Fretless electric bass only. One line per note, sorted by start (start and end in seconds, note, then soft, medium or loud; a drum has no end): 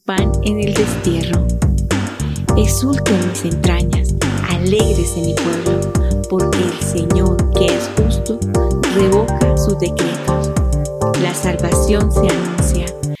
0.18 0.40 G1 medium
0.63 0.72 G1 medium
0.76 0.97 A#1 medium
1.04 1.26 C2 medium
1.33 1.55 A#1 medium
1.62 1.84 G1 medium
1.91 2.03 G2 medium
2.20 2.32 D2 medium
2.36 2.46 F#1 medium
2.49 2.70 G1 medium
2.93 3.03 G1 medium
3.06 3.28 G2 medium
3.51 3.61 D2 medium
3.80 3.90 G1 medium
4.09 4.19 G1 medium
4.22 4.43 G1 medium
4.51 4.72 F#1 medium
4.80 5.01 G1 medium
5.24 5.34 G1 medium
5.66 5.88 G1 medium
5.95 muted fretless electric bass stroke soft
6.11 6.21 G2 medium
6.40 6.49 D2 medium
6.52 6.64 G2 medium
6.81 6.93 G1 medium
6.97 7.07 F#1 medium
7.11 7.32 G1 medium
7.55 7.65 G1 medium
7.97 8.19 G1 medium
8.26 muted fretless electric bass stroke soft
8.41 8.51 G2 medium
8.70 8.80 C2 medium
8.99 9.09 A#1 medium
9.12 9.24 C2 medium
9.28 9.38 C#2 medium
9.41 9.63 D2 medium
9.86 9.96 D2 medium
10.28 10.49 D2 medium
10.57 muted fretless electric bass stroke soft
10.73 10.82 D3 medium
11.02 11.11 A2 medium
11.14 11.26 D3 medium
11.43 11.55 D2 medium
11.59 11.69 C#2 medium
11.72 11.94 D2 medium
12.17 12.26 D2 medium
12.59 12.80 D2 medium
12.87 muted fretless electric bass stroke soft
13.03 13.13 D3 medium